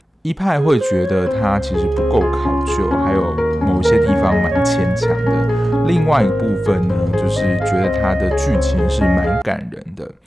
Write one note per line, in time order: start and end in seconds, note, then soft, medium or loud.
0.58 0.79 G#4 medium
0.81 1.06 C5 medium
1.04 1.29 C#5 medium
1.26 2.92 C#2 medium
1.26 1.50 C4 medium
1.26 1.77 C5 medium
1.74 1.86 G#4 medium
1.74 2.23 G#4 medium
1.97 2.09 C4 medium
2.21 2.68 F4 medium
2.21 2.33 G#4 medium
2.45 2.57 C#4 medium
2.68 2.90 F4 medium
2.68 2.80 G#4 medium
2.91 4.56 D#2 medium
2.91 3.15 C#4 medium
2.91 3.57 F#4 medium
3.38 3.50 A#4 medium
3.61 3.73 C#4 medium
3.83 4.07 A#4 medium
3.83 3.97 A#4 medium
4.06 4.20 C#4 medium
4.06 4.31 C#5 medium
4.29 4.43 G#4 medium
4.29 4.50 D#5 medium
4.51 6.20 A#1 medium
4.51 4.96 C#5 medium
4.55 4.79 C#4 medium
5.01 5.49 A#4 medium
5.01 5.14 A#4 medium
5.26 5.38 C#4 medium
5.48 5.94 G#4 medium
5.48 5.61 G#4 medium
5.72 5.84 C#4 medium
5.95 6.20 G#4 medium
5.95 6.08 G#4 medium
6.18 7.85 G#1 medium
6.18 6.43 C4 medium
6.18 6.89 A#4 medium
6.66 6.78 G#4 medium
6.90 7.01 C4 medium
7.12 7.25 G#4 medium
7.12 7.38 C5 medium
7.36 7.49 C4 medium
7.36 7.60 D#5 medium
7.60 7.73 G#4 medium
7.60 7.85 F5 medium
7.84 9.42 C#2 medium
7.84 8.08 C4 medium
7.84 8.33 D#5 medium
8.31 8.43 G#4 medium
8.31 8.79 C#5 medium
8.54 8.66 C4 medium
8.78 8.90 G#4 medium
8.78 9.00 C5 medium
9.01 9.13 C#4 medium
9.01 9.23 D#5 medium
9.24 9.36 G#4 medium
9.24 9.42 F5 medium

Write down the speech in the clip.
一派会觉得它其实不够考究，还有某一些地方蛮牵强的。另外一部分呢，就是觉得它的剧情是蛮感人的。